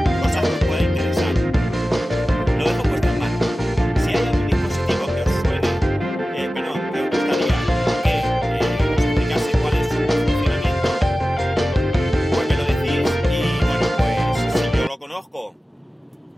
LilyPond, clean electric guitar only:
\new Staff \with { instrumentName = "Clean electric guitar" } { \time 4/4 \key bes \major \tempo 4 = 162 <c' f'>8 <f' a'>4 <g' bes'>8 <f' a'>8 <ees' g'>8 <c' f'>4 | <f' a'>8 <a' c''>4 <bes' d''>8 <a' c''>8 <g' bes'>8 <f' a'>8 <ees' g'>8 | <d' f'>8 <f' a'>4 <g' bes'>8 <f' a'>8 <ees' g'>8 <d' f'>4 | <f' a'>8 <a' c''>4 <bes' d''>8 <a' c''>8 <g' bes'>8 <f' a'>8 <ees' g'>8 |
<c' f'>8 <f' a'>4 <g' bes'>8 <f' a'>8 <ees' g'>8 <d' f'>4 | <f' a'>8 <a' c''>4 <bes' d''>8 <a' c''>8 <g' bes'>8 <f' a'>8 <ees' g'>8 | <d' f'>8 <f' a'>4 <g' bes'>8 <f' a'>8 <ees' g'>8 <d' f'>4 | <f' a'>8 <a' c''>4 <bes' d''>8 <a' c''>8 <g' bes'>8 <f' a'>8 <ees' g'>8 |
<c' f'>8 <ees' g'>4 <f' a'>8 <c' g'>8 <d' f'>8 <f' a'>4 | <f' a'>8 <a' c''>4 <bes' d''>8 <a' c''>8 <g' bes'>8 <f' a'>8 <ees' g'>8 | }